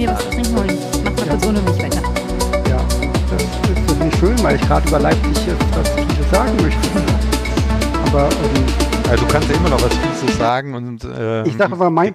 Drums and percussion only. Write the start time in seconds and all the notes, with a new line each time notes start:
0.07 maracas
0.19 snare, closed hi-hat, maracas
0.32 claves, maracas
0.44 closed hi-hat, open hi-hat, maracas
0.57 closed hi-hat, maracas
0.69 open hi-hat, claves, maracas
0.81 maracas
0.93 closed hi-hat, open hi-hat, maracas
1.06 closed hi-hat, claves, maracas
1.17 snare, closed hi-hat, maracas
1.31 maracas
1.42 closed hi-hat, open hi-hat, claves, maracas
1.55 snare, maracas
1.67 closed hi-hat, mid tom, maracas
1.80 claves, maracas
1.92 closed hi-hat, open hi-hat, maracas
2.05 maracas
2.16 snare, closed hi-hat, claves, maracas
2.28 maracas
2.40 snare, closed hi-hat, open hi-hat, maracas
2.53 claves, maracas
2.65 kick, snare, closed hi-hat, claves, maracas
2.78 snare, maracas
2.90 closed hi-hat, open hi-hat, maracas
3.02 claves, maracas
3.14 kick, snare, closed hi-hat, maracas
3.27 snare, maracas
3.39 snare, closed hi-hat, open hi-hat, claves, maracas
3.52 snare, maracas
3.64 kick, snare, closed hi-hat, maracas
3.76 mid tom, claves, maracas
3.88 closed hi-hat, open hi-hat, maracas
4.01 maracas
4.13 kick, snare, closed hi-hat, claves, maracas
4.25 maracas
4.37 closed hi-hat, open hi-hat, maracas
4.50 closed hi-hat, claves, maracas
4.62 kick, snare, open hi-hat, maracas
4.75 maracas
4.86 closed hi-hat, open hi-hat, claves, maracas
4.99 closed hi-hat, maracas
5.11 kick, snare, closed hi-hat, maracas
5.24 claves, maracas
5.35 snare, closed hi-hat, open hi-hat, maracas
5.49 maracas
5.60 kick, snare, closed hi-hat, mid tom, claves, maracas
5.72 snare, closed hi-hat, maracas
5.85 open hi-hat, maracas
5.97 snare, closed hi-hat, claves, maracas
6.09 kick, snare, closed hi-hat, maracas
6.22 maracas
6.34 snare, closed hi-hat, open hi-hat, claves, maracas
6.47 maracas
6.59 kick, snare, closed hi-hat, maracas
6.71 snare, claves, maracas
6.83 snare, closed hi-hat, open hi-hat, maracas
6.97 maracas
7.07 kick, snare, closed hi-hat, claves, maracas
7.21 snare, maracas
7.32 snare, closed hi-hat, open hi-hat, maracas
7.45 snare, claves, maracas
7.57 kick, snare, closed hi-hat, maracas
7.70 mid tom, maracas
7.81 snare, closed hi-hat, open hi-hat, claves, maracas
7.94 maracas
8.06 kick, snare, closed hi-hat, maracas
8.19 claves, maracas
8.31 snare, closed hi-hat, open hi-hat, maracas
8.43 snare, maracas
8.55 kick, snare, closed hi-hat, claves, maracas
8.68 snare, closed hi-hat, maracas
8.79 snare, open hi-hat, maracas
8.92 snare, closed hi-hat, open hi-hat, claves, maracas
9.04 kick, snare, closed hi-hat, maracas
9.17 snare, maracas
9.29 snare, closed hi-hat, mid tom, open hi-hat, claves, maracas
9.41 snare, maracas
9.53 kick, snare, closed hi-hat, mid tom, maracas
9.66 snare, closed hi-hat, claves, maracas
9.78 snare, closed hi-hat, open hi-hat, maracas
9.91 snare, maracas
10.28 snare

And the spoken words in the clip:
und mir was zu trinken holen. Mach mal Ja. kurz ohne mich weiter. Ja, das ist natürlich schön, weil ich gerade über Leipzig jetzt was Fieses sagen möchte. aber ähm, Also du kannst ja immer noch was Fieses sagen und äh, ich sage aber, mein